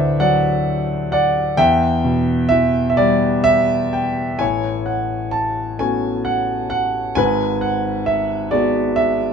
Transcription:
0.00 1.54 D2 medium
0.00 1.08 A2 soft
0.00 1.54 D3 medium
0.00 1.60 B4 medium
0.00 0.18 C5 medium
0.00 0.21 D5 medium
0.00 0.22 E5 medium
0.00 0.20 F#5 loud
0.20 1.54 F#3 medium
0.20 1.08 D5 medium
0.20 1.11 F#5 medium
1.12 1.55 D5 medium
1.12 1.55 F#5 medium
1.57 4.37 E2 medium
1.57 2.47 E5 medium
1.57 3.89 G5 loud
2.04 3.90 B2 medium
2.49 4.37 E3 medium
2.49 2.88 E5 medium
2.90 2.98 E5 medium
2.97 4.37 G3 medium
2.97 3.47 D5 medium
3.44 4.43 E5 loud
3.93 4.37 G5 medium
4.39 7.14 A1 soft
4.39 7.13 A2 medium
4.39 5.77 C#5 medium
4.39 4.89 G#5 medium
4.86 5.30 F#5 medium
5.31 5.81 A5 medium
5.79 7.13 A3 soft
5.79 7.13 B3 soft
5.79 7.13 C#4 soft
5.79 7.13 F#4 soft
5.79 6.28 G#5 medium
6.25 6.68 F#5 medium
6.70 7.18 F#5 medium
7.15 9.33 G#1 medium
7.15 9.33 G#2 medium
7.15 8.49 B4 medium
7.15 7.63 G#5 loud
7.61 8.08 F#5 medium
8.06 8.53 E5 medium
8.51 9.33 G#3 medium
8.51 9.33 B3 soft
8.51 9.33 F#4 medium
8.51 8.98 D5 medium
8.96 9.33 E5 medium

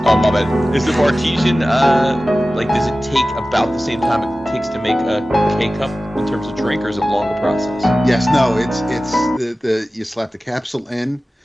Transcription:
0.00 0.07 D#2 medium
0.00 0.50 G#3 medium
0.00 0.51 B3 medium
0.00 0.51 F#4 medium
0.00 2.72 A5 loud
0.00 0.06 B5 medium
0.06 2.66 D#1 medium
0.06 1.36 D#2 medium
0.06 2.22 F#5 medium
0.06 2.22 B5 loud
0.50 0.93 G#3 medium
0.50 0.94 B3 medium
0.50 0.94 F#4 medium
0.94 1.65 G#3 medium
0.94 1.65 B3 soft
0.94 1.66 F#4 medium
1.38 2.66 D#2 medium
1.82 2.25 G#3 medium
1.82 2.26 B3 medium
1.82 2.26 F#4 medium
1.82 2.23 G#5 medium
2.27 2.62 G#3 medium
2.27 2.62 B3 medium
2.27 2.62 F#4 medium
2.27 2.68 D#5 medium
2.70 5.27 C#2 medium
2.70 3.97 E5 medium
2.70 3.15 G#5 medium
3.16 4.05 B5 medium
3.57 3.99 B3 soft
3.57 4.00 C#4 soft
3.57 4.01 E4 soft
4.01 4.85 B3 soft
4.01 4.85 C#4 soft
4.01 4.86 E4 medium
4.01 4.47 G#5 medium
4.45 4.90 E5 medium
4.87 5.29 B3 soft
4.87 5.29 C#4 soft
4.87 5.29 E4 soft
4.87 5.32 F#5 medium
5.30 7.81 G#1 medium
5.30 7.82 G#2 medium
5.30 7.41 C5 medium
5.34 7.00 G#5 medium
6.15 6.56 G#3 soft
6.15 6.57 C4 soft
6.15 6.57 D#4 medium
6.57 7.41 G#3 soft
6.57 7.41 C4 soft
6.57 7.41 D#4 soft
7.02 7.21 G#5 medium
7.22 7.42 E5 medium
7.42 7.84 G#3 medium
7.42 7.84 C4 soft
7.42 7.84 D#4 medium
7.42 7.83 D#5 medium
7.83 9.37 B1 medium
7.83 9.37 B2 medium
7.83 9.09 D#5 medium
7.83 8.24 F#5 medium
8.27 9.15 A5 medium
8.69 9.10 B3 medium
8.69 9.11 C#4 soft
8.69 9.11 D#4 medium
9.12 9.37 B3 soft
9.12 9.37 C#4 soft
9.12 9.37 D#4 medium
9.12 9.37 B5 medium

